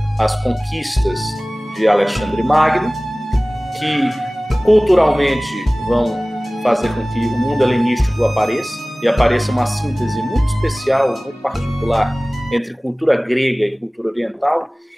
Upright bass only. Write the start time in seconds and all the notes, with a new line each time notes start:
Already playing: G#1
0.96 A1
2.15 B1
3.33 A#1
4.50 B1
5.66 A1
6.82 A1
8.00 G#1
9.17 G#1
10.36 G#1
11.54 F#1